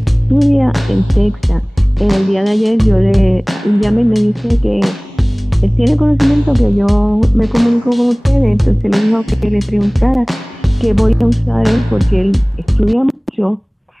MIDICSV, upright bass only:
0, 0, Header, 1, 3, 480
1, 0, Start_track
1, 0, Tempo, 681818
1, 50, Time_signature, 4, 2, 24, 8
1, 9102, End_track
2, 0, Start_track
2, 0, Title_t, "Upright bass"
2, 0, Program_c, 0, 32
2, 51, Note_on_c, 0, 33, 107
2, 878, Note_off_c, 0, 33, 0
2, 1251, Note_on_c, 0, 31, 83
2, 1464, Note_off_c, 0, 31, 0
2, 1970, Note_on_c, 0, 33, 105
2, 2184, Note_off_c, 0, 33, 0
2, 2214, Note_on_c, 0, 33, 94
2, 2332, Note_off_c, 0, 33, 0
2, 2692, Note_on_c, 0, 35, 86
2, 3278, Note_off_c, 0, 35, 0
2, 3652, Note_on_c, 0, 31, 92
2, 3865, Note_off_c, 0, 31, 0
2, 3890, Note_on_c, 0, 33, 110
2, 4717, Note_off_c, 0, 33, 0
2, 5090, Note_on_c, 0, 31, 88
2, 5304, Note_off_c, 0, 31, 0
2, 5810, Note_on_c, 0, 33, 104
2, 6024, Note_off_c, 0, 33, 0
2, 6053, Note_on_c, 0, 33, 96
2, 6172, Note_off_c, 0, 33, 0
2, 6532, Note_on_c, 0, 35, 83
2, 7118, Note_off_c, 0, 35, 0
2, 7492, Note_on_c, 0, 31, 96
2, 7705, Note_off_c, 0, 31, 0
2, 7730, Note_on_c, 0, 33, 109
2, 8557, Note_off_c, 0, 33, 0
2, 8931, Note_on_c, 0, 31, 86
2, 9102, Note_off_c, 0, 31, 0
2, 9102, End_track
3, 0, Start_track
3, 0, Title_t, "Muted upright bass strokes"
3, 1148, Note_on_c, 9, 29, 46
3, 1218, Note_off_c, 9, 29, 0
3, 4987, Note_on_c, 9, 29, 49
3, 5058, Note_off_c, 9, 29, 0
3, 8827, Note_on_c, 9, 29, 46
3, 8898, Note_off_c, 9, 29, 0
3, 9102, End_track
0, 0, End_of_file